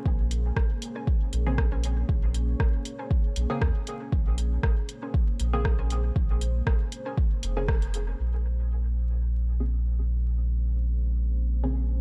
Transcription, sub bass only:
0.06 A#1
0.56 G#1
1.33 A#1
2.09 A#1
2.60 G#1
3.36 A#1
3.62 D#2
4.12 A#1
4.63 G#1
5.40 A#1
6.16 A#1
6.67 G#1
7.43 F1
8.19 A#1

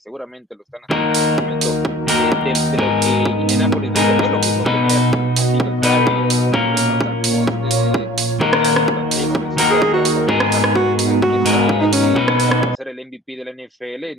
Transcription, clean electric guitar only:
0.90 D#3 A#3 D#4 F#4 A#4
2.07 D#3 A#3 D#4 F#4 A#4
2.77 G#2 B3 D#4 G#4 A#4
3.95 G#2 B3 D#4 G#4 A#4
4.65 B2 B3 D#4 F#4 B4
5.82 B2 B3 D#4 F#4 B4
6.53 A#2 A#3 C#4 F4 A#4
8.40 D#3 A#3 D#4 F#4 A#4
9.57 D#3 A#3 D#4 F#4 A#4
10.27 G#2 B3 D#4 G#4 A#4
11.45 G#2 B3 D#4 G#4 A#4
12.15 B2 B3 D#4 F#4 B4

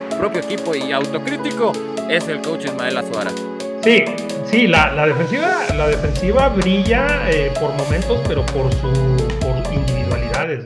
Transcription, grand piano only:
0.11 E5
0.34 D5
0.58 C#5
0.81 D5
1.04 C#5
1.39 B4
1.75 A4
1.97 E5
2.21 D5
2.44 C#5
2.67 D5
2.90 C#5
3.25 B4
3.59 C#5
3.83 E5
4.07 D5
4.30 C#5
4.53 D5
4.76 C#5
5.11 B4
5.46 G#4
5.70 E5
5.93 D5
6.16 C#5
6.39 D5
6.63 C#5
6.97 B4
7.32 C#5
7.56 E5
7.79 D5
8.02 C#5
8.25 D5
8.49 C#5
8.83 B4
9.19 A4
9.42 E5
9.65 D5
9.88 C#5
10.11 D5
10.34 C#5

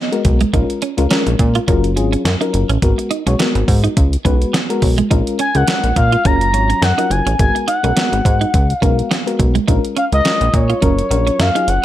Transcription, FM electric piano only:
0.12 G#3 B3 F#4 A#4
0.53 G#3 C#4 F4 A#4
0.97 G#3 C#4 F4 A#4
1.10 G#3 C#4 F4 A#4
1.67 F#3 C#4 F4 A#4
1.96 F#3 C#4 F4 G#4
2.40 F#3 C#4 F4 A#4
2.82 G#3 B3 F#4 A#4
3.27 G#3 B3 F#4 C#5
3.39 G#3 B3 F#4 A#4
4.25 G#3 B3 F#4 B4
4.69 G#3 B3 F#4 A#4
5.11 G#3 C#4 F4 A#4
5.55 G#3 C#4 F4 A#4
5.67 G#3 C#4 F4 A#4
6.24 F#3 C#4 F4 A#4
6.53 F#3 C#4 F4 C#5
6.98 F#3 C#4 F4 A#4
7.39 G#3 B3 F#4 A#4
7.83 G#3 B3 F#4 A#4
7.96 G#3 B3 F#4 A#4
8.81 G#3 B3 F#4 A#4
9.26 G#3 B3 F#4 A#4
9.68 G#3 C#4 F4 A#4
10.12 G#3 C#4 F4 A#4
10.25 G#3 C#4 F4 A#4
10.81 F#3 C#4 F4 A#4
11.10 F#3 C#4 F4 A#4
11.55 F#3 C#4 F4 G#4

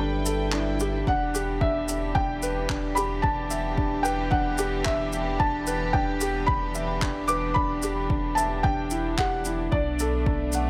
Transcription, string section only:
Already playing: G3 A4 B4 G5
1.07 E3 B3 D4 G4
9.73 A3 B3

